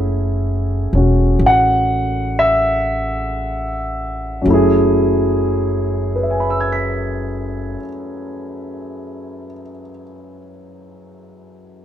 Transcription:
Already playing: F#1 A3 C#4 E4 G#4
0.93 E1 C#4
0.97 F#4
1.39 A1
1.46 F#5
2.39 E5
4.42 F#1 F#2 F#3
4.48 A3 E4
4.54 G#4
6.16 B4
6.23 E5
6.31 G#5
6.40 B5
6.50 E6
6.60 G#6
6.72 B6

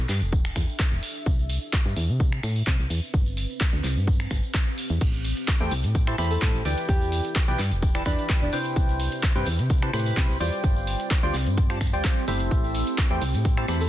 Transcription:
Already playing: D4 E5
0.09 G2 G4, clap, open hi-hat, tambourine
0.21 E1, tambourine
0.32 kick, tambourine
0.45 finger snap, open hi-hat
0.56 E2, finger snap, kick, open hi-hat, tambourine
0.69 tambourine
0.79 kick, clap, tambourine
0.91 E1, tambourine
1.03 C4, open hi-hat, tambourine
1.16 tambourine
1.26 C2, kick, tambourine
1.39 tambourine
1.49 B4, open hi-hat, tambourine
1.62 tambourine
1.73 kick, clap, tambourine
1.86 G2, tambourine
1.97 E2, open hi-hat, tambourine
2.09 C3, tambourine
2.20 kick, tambourine
2.32 finger snap
2.43 A2, finger snap, open hi-hat, tambourine
2.56 open hi-hat, tambourine
2.67 C3, kick, clap, tambourine
2.79 C2, tambourine
2.90 E2, open hi-hat, tambourine
3.03 tambourine
3.14 G1, kick, tambourine
3.26 tambourine
3.37 open hi-hat, tambourine
3.44 G4
3.50 tambourine
3.61 kick, clap, tambourine
3.73 D2, tambourine
3.84 C2, clap, open hi-hat, tambourine
3.96 G2, tambourine
4.07 kick, tambourine
4.20 finger snap, open hi-hat, tambourine
4.31 G1, finger snap, kick, open hi-hat, tambourine
4.43 tambourine
4.54 kick, clap, tambourine
4.67 tambourine
4.78 open hi-hat, tambourine
4.90 E2, tambourine
5.01 A1, kick, closed hi-hat, tambourine, crash
5.13 tambourine
5.25 open hi-hat, tambourine
5.35 A4, closed hi-hat, tambourine
5.48 kick, clap, closed hi-hat, tambourine
5.60 E2 A3 E4 G4 A4 C5 G5, tambourine
5.71 C2, open hi-hat, tambourine
5.84 A2 G5, closed hi-hat, tambourine
5.95 kick, closed hi-hat, tambourine
6.07 A3 E4 G4 A4 C5 A5, finger snap
6.18 E2 A3 E4 G4 A4 C5 B5, finger snap, open hi-hat, tambourine
6.25 closed hi-hat
6.30 A4, open hi-hat, tambourine
6.42 A2, kick, clap, closed hi-hat, tambourine
6.54 A1, tambourine
6.65 D2 E3 E4 G4 B4 D5 G5, open hi-hat, tambourine
6.78 closed hi-hat, tambourine
6.89 E2 D4 G4, kick, closed hi-hat, tambourine
7.01 tambourine
7.12 open hi-hat, tambourine
7.25 closed hi-hat, tambourine
7.36 G4 E5, kick, clap, closed hi-hat, tambourine
7.47 B1 E3 E4 G4 B4 D5 G5, tambourine
7.59 G2, clap, open hi-hat, tambourine
7.71 E1, closed hi-hat, tambourine
7.83 kick, closed hi-hat, tambourine
7.95 E3 E4 G4 B4 D5 A5, finger snap, open hi-hat
8.05 E2 E3 D4 E4 G4 B4 D5 B5, finger snap, kick, open hi-hat, tambourine
8.12 closed hi-hat
8.18 closed hi-hat, tambourine
8.29 kick, clap, closed hi-hat, tambourine
8.42 E1 D4, tambourine
8.52 C3 C4 E4 G4 B4 C5 G5, open hi-hat, tambourine
8.65 closed hi-hat, tambourine
8.76 C2, kick, closed hi-hat, tambourine
8.89 tambourine
9.00 open hi-hat, tambourine
9.12 B5, closed hi-hat, tambourine
9.23 kick, clap, closed hi-hat, tambourine
9.35 G2 C3 E4 G4 B4 C5 G5, tambourine
9.46 E2, open hi-hat, tambourine
9.59 C3, closed hi-hat, tambourine
9.69 kick, closed hi-hat, tambourine
9.82 C3 E4 G4 B4 C5 A5, finger snap
9.93 A2 C3 E4 G4 B4 C5 B5, finger snap, open hi-hat, tambourine
10.00 closed hi-hat
10.06 open hi-hat, tambourine
10.17 C3, kick, clap, closed hi-hat, tambourine
10.29 C2, tambourine
10.40 E2 G3 F4 G4 C5 D5 G5, open hi-hat, tambourine
10.53 closed hi-hat, tambourine
10.64 G1, kick, closed hi-hat, tambourine
10.76 tambourine
10.87 open hi-hat, tambourine
11.00 closed hi-hat
11.11 kick, clap, closed hi-hat, tambourine
11.19 D2 G3 F4 G4 C5 D5 G5, tambourine
11.34 C2, clap, open hi-hat, tambourine
11.46 G2, closed hi-hat, tambourine
11.58 kick, closed hi-hat, tambourine
11.70 G3 F4 G4 C5 D5 A5, finger snap, open hi-hat
11.81 finger snap, kick, open hi-hat, tambourine
11.87 closed hi-hat
11.93 D2 G3 F4 G4 C5 D5 G5, closed hi-hat, tambourine
12.04 kick, clap, closed hi-hat, tambourine
12.17 tambourine
12.27 G1 A3 E4 G4 A4 C5 E5, open hi-hat, tambourine
12.40 F1, closed hi-hat, tambourine
12.51 A1, kick, closed hi-hat, tambourine
12.64 tambourine
12.74 open hi-hat, tambourine
12.87 G5, closed hi-hat, tambourine
12.98 kick, clap, closed hi-hat, tambourine
13.10 E2 A3 E4 G4 A4 C5 G5, tambourine
13.18 C2 A4, open hi-hat, tambourine
13.22 tambourine
13.34 A2, closed hi-hat, tambourine
13.45 kick, closed hi-hat, tambourine
13.57 A3 E4 G4 A4 C5 A5, finger snap
13.68 E2 A3 E4 G4 A4 C5 B5, finger snap, open hi-hat, tambourine
13.75 closed hi-hat
13.81 A4, open hi-hat, tambourine

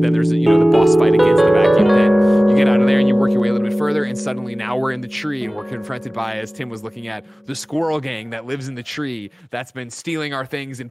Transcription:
Already playing: E3 D4 F#4 A4
0.46 E4 G#4
0.74 F#4 A4
1.19 G#4 B4
1.38 A4 C#5
1.64 B4 D5
1.79 G#3 F#4
1.86 A#4 C#5
5.41 G#3 F#4
5.48 A#4 C5
5.58 C#5
7.73 A#5
8.18 C#5 F5 F#5
8.65 D#5 F5
8.90 A#4 C#5

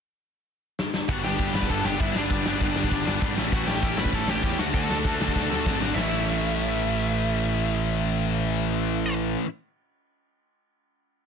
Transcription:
0.79 snare
0.94 snare
1.08 G1 G2 D3 G3 B3 D4 F#4 F#5, kick, ride
1.24 G1 G2 D3 G3 B3 D4 G4 G5, snare
1.39 G1 G2 D3 G3 B3 D4, kick, ride
1.53 G1 G2 D3 G3 B3 D4 B4 B5, snare
1.62 kick
1.69 G1 G2 D3 G3 B3 D4 A4 A5, kick, ride
1.84 G1 G2 D3 G3 B3 D4 G4 G5, snare
1.99 G1 G2 D3 G3 B3 D4 E4 E5, kick, ride
2.15 G1 G2 D3 G3 B3 D4 D5, snare
2.30 G1 G2 D3 G3 B3 D4, kick, ride
2.46 G1 G2 D3 G3 B3 D4, snare
2.60 G1 G2 D3 G3 B3 D4, kick, ride
2.76 G1 G2 D3 G3 B3 D4, snare
2.84 kick
2.91 G1 G2 D3 G3 B3 D4, kick, ride
3.06 G1 G2 D3 G3 B3 D4, snare
3.21 G#1 G2 D3 G3 B3 D4, kick, ride
3.36 A1 A2 E3 A3 C#4 E4, snare
3.51 A1 A2 E3 A3 C#4 E4 F#4 F#5, kick, ride
3.67 A1 A2 E3 A3 C#4 E4 G4 G5, snare
3.82 A1 A2 E3 A3 C#4 E4, kick, ride
3.97 A1 A2 E3 A3 C#4 E4 B4 B5, snare
4.05 kick
4.12 A1 A2 E3 A3 C#4 E4 A4 A5, kick, ride
4.27 A1 A2 E3 A3 C#4 E4 G4 G5, snare
4.42 E2 A2 E3 A3 C#4 E4, kick, ride
4.58 D2 D3 A3 D4 F#4 F#5, snare
4.73 D2 D3 A3 D4 F#4 A4 A5, kick, ride
4.88 D2 D3 A3 D4 F#4, snare
5.04 D2 D3 A3 D4 F#4, kick, ride
5.19 D2 D3 A3 D4 F#4, snare
5.28 kick
5.34 D2 D3 A3 D4 F#4, kick, snare
5.49 D2 D3 A3 D4 F#4, snare
5.65 G#1 D3 A3 D4 F#4, kick, snare
5.80 D3 A3 D4 F#4, snare
5.95 A1 A2 E3 A3 C#4 E5, snare, crash
5.99 E4

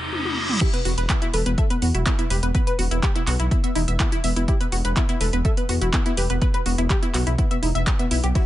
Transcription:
Already playing: E2 C3 F#3 A3 F#4, reverse cymbal, riser
0.13 high tom
0.25 high tom
0.49 mid tom
0.61 E4 G4 E5, kick, cross-stick, closed hi-hat, crash
0.73 B3 B4 B5, closed hi-hat
0.85 E1 B3 F#4 F#5, open hi-hat
0.97 E1 B4 B5, closed hi-hat
1.09 E4 E5, kick, clap, closed hi-hat
1.22 B3 E4 E5, closed hi-hat
1.33 E1 A4 B4 B5, open hi-hat
1.46 E1 B3 B4 B5, cross-stick, closed hi-hat
1.58 A4 E5 E6, kick, closed hi-hat
1.70 B3 B4 B5, closed hi-hat
1.82 E2 B3 F#4 F#5, open hi-hat
1.94 E1 E4 F#4 E5, closed hi-hat
2.06 B3 E4 E5, kick, clap, closed hi-hat
2.19 B3 E4 E5, closed hi-hat
2.30 E1 G4 B4 B5, cross-stick, open hi-hat
2.43 E1 B3 B4 B5, closed hi-hat
2.54 B3 B4 B5, kick, closed hi-hat
2.67 B4 B5, closed hi-hat
2.79 E1 B3 F#4 F#5, open hi-hat
2.91 E1 B3 E4 E5, closed hi-hat
3.03 G4 G5, kick, clap, closed hi-hat
3.15 B3 E4 E5, cross-stick, closed hi-hat
3.27 B1 B3 F#4 F#5, clap, open hi-hat
3.40 B1 E4 E5, closed hi-hat
3.51 B3 E4 E5, kick, closed hi-hat
3.64 B3 E5 E6, closed hi-hat
3.75 E1 D#4 E4 E5, open hi-hat
3.88 E1 B3 E5 E6, closed hi-hat
4.00 B3 E4 E5, kick, cross-stick, clap, closed hi-hat
4.12 E4 E5, closed hi-hat
4.24 E1 B3 E5 E6, open hi-hat
4.36 E1 B3 E4 E5, closed hi-hat
4.48 E4 G4 E5, kick, closed hi-hat
4.61 B3 B4 B5, closed hi-hat
4.72 E1 B3 F#4 F#5, open hi-hat
4.85 E1 B4 B5, cross-stick, closed hi-hat
4.96 B3 E4 E5, kick, clap, closed hi-hat
5.09 B3 E4 E5, closed hi-hat
5.21 E1 A4 B4 B5, open hi-hat
5.33 E1 B3 B4 B5, closed hi-hat
5.45 A4 E5 E6, kick, closed hi-hat
5.57 B3 B4 B5, closed hi-hat
5.69 E2 B3 F#4 F#5, cross-stick, open hi-hat
5.81 E1 E4 F#4 E5, closed hi-hat
5.93 B3 E4 E5, kick, clap, closed hi-hat
6.06 B3 E4 E5, closed hi-hat
6.17 E1 G4 B4 B5, open hi-hat
6.30 E1 B3 B4 B5, closed hi-hat
6.41 B3 B4 B5, kick, closed hi-hat
6.54 B4 B5, cross-stick, closed hi-hat
6.66 E1 B3 F#4 F#5, open hi-hat
6.78 E1 B3 E4 E5, closed hi-hat
6.90 G4 G5, kick, clap, closed hi-hat
7.02 B3 E4 E5, closed hi-hat
7.14 B1 B3 F#4 F#5, clap, open hi-hat
7.26 B1 E4 E5, closed hi-hat
7.38 B3 E4 E5, kick, cross-stick, closed hi-hat
7.51 B3 E5 E6, closed hi-hat
7.62 E1 D#4 E4 E5, open hi-hat
7.75 E1 B3 E5 E6, closed hi-hat
7.87 B3 G4 G5, kick, clap, closed hi-hat
7.99 B3 E5 E6, closed hi-hat
8.11 B1 B3 E4 E5, open hi-hat
8.23 B1 B3 G4 G5, cross-stick, closed hi-hat
8.35 C3 F#3 A3 E4 F#4 E5, kick, cross-stick, closed hi-hat, ride

